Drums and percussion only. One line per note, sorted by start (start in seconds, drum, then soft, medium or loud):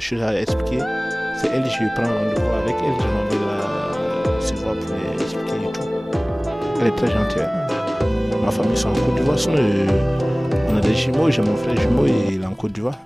0.48 kick medium
0.48 closed hi-hat medium
0.79 closed hi-hat soft
1.11 closed hi-hat soft
1.42 snare medium
1.42 closed hi-hat medium
1.73 closed hi-hat medium
2.05 closed hi-hat soft
2.36 kick medium
2.36 closed hi-hat medium
2.68 closed hi-hat medium
2.99 kick medium
2.99 closed hi-hat soft
3.31 snare medium
3.31 closed hi-hat medium
3.62 closed hi-hat medium
3.93 closed hi-hat soft
4.25 kick medium
4.25 closed hi-hat medium
4.56 closed hi-hat soft
4.87 closed hi-hat soft
5.18 snare medium
5.18 closed hi-hat medium
5.50 closed hi-hat soft
5.81 closed hi-hat soft
6.13 kick medium
6.13 snare soft
6.13 closed hi-hat medium
6.28 kick soft
6.44 closed hi-hat medium
6.62 snare soft
6.75 closed hi-hat medium
6.75 mid tom medium
7.07 kick medium
7.07 closed hi-hat medium
7.23 mid tom medium
7.38 closed hi-hat medium
7.54 floor tom medium
7.69 snare medium
7.69 closed hi-hat medium
7.87 snare medium
8.01 kick loud
8.01 ride medium
8.32 ride medium
8.63 ride medium
8.95 snare loud
8.95 ride medium
9.26 ride medium
9.57 ride medium
9.89 kick loud
9.89 ride medium
10.20 ride medium
10.51 kick medium
10.51 ride medium
10.83 snare loud
10.83 ride medium
11.14 ride medium
11.46 snare soft
11.46 ride medium
11.77 kick loud
11.77 ride medium
12.08 ride medium